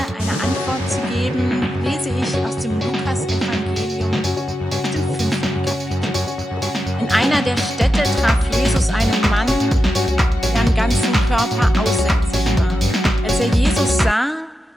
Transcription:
Already playing: F#3 C#4 F#4 A4
0.08 F#2, closed hi-hat
0.19 F#2 C#3 C#4 F#4, crash, downlifter
0.32 F#3, snare
0.43 F#2 C#4 F#4 C#5, open hi-hat, tambourine
0.56 C#4 F#4 C#5, tambourine
0.67 F#2
0.80 F#2
0.91 G2 C#4 F#4 C#5, open hi-hat, tambourine
1.03 snare, tambourine
1.15 F#2, tambourine
1.27 F#3
1.38 F#2, open hi-hat, tambourine
1.44 F#5
1.51 snare, tambourine
1.62 F#2, snare, tambourine
1.75 F#2
1.86 G2 C#4 F#4 C#5, open hi-hat, tambourine
1.99 tambourine
2.10 F#2, tambourine
2.22 F#3, snare
2.33 F#2 C#4 F#4 C#5, open hi-hat, tambourine
2.46 C#4 F#4 C#5, tambourine
2.57 F#2, tambourine
2.70 F#2
2.81 G2 C#4 F#4 C#5, open hi-hat, tambourine
2.94 snare, tambourine
3.05 F#2, tambourine
3.18 F#3
3.29 F#2, open hi-hat, tambourine
3.41 snare, tambourine
3.52 F#2, snare, tambourine
3.65 F#2
3.76 G2, open hi-hat, tambourine
3.90 tambourine
4.00 F#2, tambourine
4.13 F#3, snare
4.24 F#2 C#4 F#4 C#5, open hi-hat, tambourine
4.36 C#4 F#4 C#5, tambourine
4.48 F#2, tambourine
4.60 F#2
4.71 G2 C#4 F#4 C#5, open hi-hat, tambourine
4.84 snare, tambourine
4.95 F#2, tambourine
5.08 F#3
5.19 F#2, open hi-hat, tambourine
5.32 snare, tambourine
5.43 F#2, snare, tambourine
5.56 F#2
5.67 G2 C#4 F#4 C#5, open hi-hat, tambourine
5.80 tambourine
5.91 F#2, tambourine
6.03 F#3, snare
6.14 F#2 C#4 F#4 C#5, open hi-hat, tambourine
6.27 C#4 F#4 C#5, tambourine
6.38 F#2, tambourine
6.51 F#2
6.62 G2 C#4 F#4 C#5, open hi-hat, tambourine
6.75 snare, tambourine
6.86 F#2, tambourine
6.99 F#3
7.10 F#2, open hi-hat, tambourine
7.22 C#4 F#4 B4, snare, tambourine
7.33 F#2, snare, tambourine
7.46 F#2
7.57 G2, snare, open hi-hat, tambourine
7.71 tambourine
7.81 F#1 F#2 F#3 C#4 F#4, kick, closed hi-hat, tambourine
7.94 F#3, snare, closed hi-hat
8.05 G2 C#4 F#4 C#5, open hi-hat, tambourine
8.17 C#2 C#4 F#4 C#5, closed hi-hat, tambourine
8.28 A2, kick, clap, closed hi-hat, tambourine
8.41 closed hi-hat
8.52 A1 A2 C#4 F#4 C#5, open hi-hat, tambourine
8.65 A2, snare, closed hi-hat, tambourine
8.76 F#2, kick, closed hi-hat, tambourine
8.89 F#3, closed hi-hat
9.00 G2, open hi-hat, tambourine
9.13 snare, closed hi-hat, tambourine
9.24 A1 A2, kick, snare, clap, closed hi-hat, tambourine
9.36 closed hi-hat
9.47 F#1 A2 C#4 F#4 C#5, open hi-hat, tambourine
9.60 A2, closed hi-hat, tambourine
9.71 F#2, kick, closed hi-hat, tambourine
9.84 C#2 F#3, snare, closed hi-hat
9.95 G2 C#4 F#4 C#5, open hi-hat, tambourine
10.08 C#2 C#4 F#4 C#5, closed hi-hat, tambourine
10.19 A2, kick, clap, closed hi-hat, tambourine
10.32 closed hi-hat
10.43 A1 A2 C#4 F#4 C#5, open hi-hat, tambourine
10.56 A2, snare, closed hi-hat, tambourine
10.67 F#2, kick, closed hi-hat, tambourine
10.79 F#3, closed hi-hat
10.90 G2, open hi-hat, tambourine
11.03 snare, closed hi-hat, tambourine
11.14 A2, kick, snare, clap, closed hi-hat, tambourine
11.27 F#1, closed hi-hat
11.38 A2, open hi-hat, tambourine
11.51 A2, closed hi-hat, tambourine
11.62 F#1 F#2, kick, closed hi-hat, tambourine
11.75 F#3, snare, closed hi-hat
11.86 G2 C#4 F#4 C#5, open hi-hat, tambourine
11.98 C#2 C#4 F#4 C#5, closed hi-hat, tambourine
12.09 A2, kick, clap, closed hi-hat, tambourine
12.22 closed hi-hat
12.33 A1 A2 C#4 F#4 C#5, open hi-hat, tambourine
12.46 A2, snare, closed hi-hat, tambourine
12.57 F#2, kick, closed hi-hat, tambourine
12.70 F#3, closed hi-hat
12.81 G2, open hi-hat, tambourine
12.94 snare, closed hi-hat, tambourine
13.05 A1 A2, kick, snare, clap, closed hi-hat, tambourine
13.18 closed hi-hat
13.29 F#1 A2 C#4 F#4 C#5, open hi-hat, tambourine
13.41 A2, closed hi-hat, tambourine
13.52 F#2, kick, closed hi-hat, tambourine
13.65 C#2 F#3, snare, closed hi-hat
13.76 G2 C#4 F#4 C#5, open hi-hat, tambourine
13.89 C#2 C#4 F#4 C#5, closed hi-hat, tambourine
14.00 A2, kick, clap, closed hi-hat, tambourine

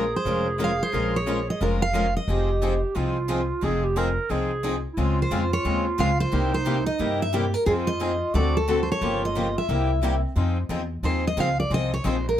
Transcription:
Already playing: A#1 G#4 A#4
0.16 C5
0.25 F1 F3 G#3 C#4 F4 A#4
0.58 F3 G#3 C#4 F4 A#4
0.64 F5
0.83 C5
0.92 A#1 F3 G#3 C#4 F4 A#4
1.16 C#5
1.26 F3 G#3 C#4 F4 A#4
1.50 D#5
1.60 F1 F3 G#3 C#4 F4 A#4
1.82 F5
1.93 F3 G#3 C#4 F4 A#4
2.17 D#5
2.28 F1 F3 C4 D#4 G4 G#4
2.61 F3 C4 D#4 G#4
2.95 C2 F3 C4 D#4 F4 G#4
3.29 F3 C4 D#4 G#4
3.63 F1 F3 C4 D#4 G#4
3.84 G4
3.96 F3 C4 D#4 G#4 A#4
4.29 C2 F3 C4 D#4 G#4
4.63 F3 C4 D#4 G#4
4.93 C#3 E4
4.97 C#2 G#3 C4 F4 G#4
5.22 C5
5.31 F2 C#3 G#3 C4 F4 G#4
5.53 C#5
5.65 D#2 C#3 G#3 C4 F4 G#4
5.99 C#2 C#3 G#3 C4 F4 G#4 F5
6.20 C5
6.32 C2 C3 G3 A#3 D#4 E4 G4
6.54 C5
6.66 C3 G3 A#3 E4 G4
6.86 D#5
6.99 G2 C3 G3 A#3 E4 G4
7.22 E5
7.34 C3 G3 A#3 E4 G4
7.54 A#4
7.66 F2 F3 C4 D#4 F4 G#4
7.87 D#5
8.01 F3 C4 D#4 G#4
8.34 D2 D3 A3 C4 F#4 A4 D5
8.57 A4
8.68 D3 A3 C4 F#4 A4
8.83 C5
8.92 C#5
9.01 G1 C#3 F3 A#3 F4 G4
9.25 D#5
9.36 C#3 F3 A#3 F4 G4
9.58 E5
9.68 C2 C3 G3 A#3 E4 G4
10.02 C3 G3 A#3 C4 E4 G4
10.36 F2 F3 C4 D#4 G#4
10.69 E2 F3 C4 D#4 G#4
11.03 D#2 F3 C4 D#4 G#4 C5
11.27 D#5
11.37 C#2 F3 C4 D#4 G#4 F5
11.60 D5
11.70 C2 F3 C4 D#4 G#4
11.74 D#5
11.94 C#5
12.04 A#1 F3 C4 D#4 G#4 C5
12.29 A#4

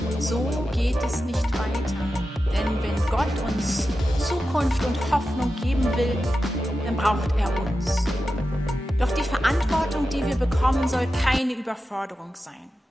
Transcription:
Already playing: D3 F3 A3 F4
0.01 D2
0.11 closed hi-hat
0.52 closed hi-hat
0.73 C2 C3 D#3 G3 D4, kick
0.93 D#4 C5 D5, closed hi-hat
1.03 low woodblock
1.13 D#2
1.34 D#4 C5 D5, kick, open hi-hat
1.44 closed hi-hat, low woodblock
1.54 C2, snare, clap
1.75 closed hi-hat, low woodblock
1.85 C2
2.15 closed hi-hat, low woodblock
2.36 kick
2.46 C2
2.56 D#4 C5 D5, closed hi-hat
2.67 low woodblock
2.87 D#2
2.97 D#4 C5 D5, kick, open hi-hat
3.07 D#2, closed hi-hat, low woodblock
3.18 snare
3.28 snare
3.38 closed hi-hat
3.48 C2, snare
3.58 snare
3.69 snare
3.79 C2, kick, snare, closed hi-hat
3.89 snare
3.99 D2 D3 F3 A3 F4, kick, crash
4.20 F4 A4 D5, closed hi-hat
4.30 low woodblock
4.40 F2
4.60 F4 A4 D5, kick, open hi-hat
4.71 closed hi-hat, low woodblock
4.81 D2, snare, clap
5.01 closed hi-hat, low woodblock
5.12 D2
5.42 closed hi-hat, low woodblock
5.62 kick
5.73 D2
5.83 F4 A4 D5, closed hi-hat
5.93 low woodblock
6.14 F2
6.24 F4 A4 D5, kick, open hi-hat
6.34 closed hi-hat, low woodblock
6.44 snare, clap
6.54 D2
6.64 closed hi-hat
7.03 C#2, closed hi-hat
7.26 G1 G3 A#3 G4, kick
7.46 G4 A#4 D5, closed hi-hat
7.56 low woodblock
7.67 A#1
7.87 G4 A#4 D5, kick, open hi-hat
7.97 closed hi-hat, low woodblock
8.07 G1, snare, clap
8.28 closed hi-hat, low woodblock
8.38 G1
8.69 closed hi-hat, low woodblock
8.89 kick
8.99 G1
9.09 G4 A#4 D5, closed hi-hat
9.20 low woodblock
9.40 A#1
9.50 G4 A#4 D5, kick, open hi-hat
9.60 D2, closed hi-hat, low woodblock
9.71 snare, clap
9.81 G1
9.91 G4 A#4 D5, closed hi-hat
10.22 A#1 G4 A#4 D5
10.32 kick, closed hi-hat
10.52 D2 D3 F3 A3 F4, kick, ride
10.73 F4 A4 D5, closed hi-hat
10.83 low woodblock
10.93 F2, ride
11.13 F4 A4 D5, kick, open hi-hat
11.24 closed hi-hat, low woodblock
11.34 D2, snare, clap, ride

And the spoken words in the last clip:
so geht es nicht weiter. Denn wenn Gott uns Zukunft und Hoffnung geben will, dann braucht er uns. Doch die Verantwortung, die wir bekommen, soll keine Überforderung sein.